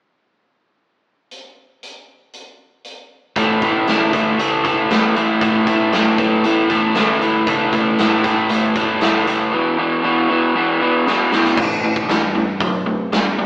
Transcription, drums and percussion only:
1.31 closed hi-hat
1.83 closed hi-hat
2.33 closed hi-hat
2.85 closed hi-hat
3.36 kick, closed hi-hat
3.62 kick, closed hi-hat
3.87 snare, closed hi-hat
4.13 kick, closed hi-hat
4.39 closed hi-hat
4.65 kick, closed hi-hat
4.91 snare, closed hi-hat
5.16 closed hi-hat
5.41 kick, closed hi-hat
5.67 kick, closed hi-hat
5.92 snare, closed hi-hat
6.18 kick, closed hi-hat
6.44 closed hi-hat
6.70 kick, closed hi-hat
6.95 snare, closed hi-hat
7.21 closed hi-hat
7.47 kick, closed hi-hat
7.73 kick, closed hi-hat
7.99 snare, closed hi-hat
8.24 kick, closed hi-hat
8.49 closed hi-hat
8.76 kick, closed hi-hat
9.01 snare, closed hi-hat
9.27 closed hi-hat
11.07 snare
11.32 snare
11.45 snare
11.57 kick, crash
11.96 kick
12.09 snare, open hi-hat
12.60 kick, open hi-hat
13.12 snare, open hi-hat

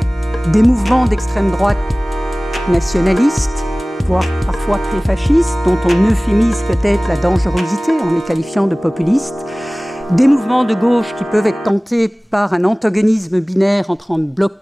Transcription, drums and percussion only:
0.02 kick, closed hi-hat
0.23 closed hi-hat
0.34 cross-stick
0.44 closed hi-hat
0.65 kick, closed hi-hat
0.86 clap, closed hi-hat
1.06 kick, closed hi-hat
1.18 cross-stick
1.28 closed hi-hat
1.38 closed hi-hat
1.49 closed hi-hat
1.54 closed hi-hat
1.59 closed hi-hat
1.64 closed hi-hat
1.70 kick, closed hi-hat
1.90 kick, closed hi-hat
2.12 closed hi-hat
2.33 closed hi-hat
2.54 clap, closed hi-hat
2.74 kick, closed hi-hat
2.96 closed hi-hat
3.06 closed hi-hat
3.16 cross-stick, closed hi-hat
3.23 closed hi-hat
3.30 closed hi-hat
3.37 kick, closed hi-hat
3.58 closed hi-hat
3.80 closed hi-hat
4.00 kick, closed hi-hat
4.21 clap, closed hi-hat
4.42 kick, closed hi-hat
4.54 cross-stick
4.63 closed hi-hat
4.74 closed hi-hat
4.84 closed hi-hat
4.91 closed hi-hat
4.98 closed hi-hat
5.05 kick, closed hi-hat
5.26 kick, closed hi-hat
5.47 closed hi-hat
5.68 closed hi-hat
5.89 clap, closed hi-hat
6.10 kick, closed hi-hat
6.31 closed hi-hat
6.42 closed hi-hat
6.52 cross-stick, closed hi-hat
6.59 closed hi-hat
6.66 closed hi-hat
6.73 kick, closed hi-hat
6.94 closed hi-hat
7.05 cross-stick
7.15 closed hi-hat
7.36 kick, closed hi-hat
7.57 clap, closed hi-hat
7.78 closed hi-hat
7.89 cross-stick
7.99 closed hi-hat
8.10 closed hi-hat
8.20 closed hi-hat
8.25 closed hi-hat
8.30 closed hi-hat
8.36 closed hi-hat

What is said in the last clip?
des mouvements d'extrême droite nationalistes, voire parfois préfascistes, dont on euphémise peut-être la dangerosité en les qualifiant de populistes, des mouvements de gauche qui peuvent être tentés par un antagonisme binaire entre un bloc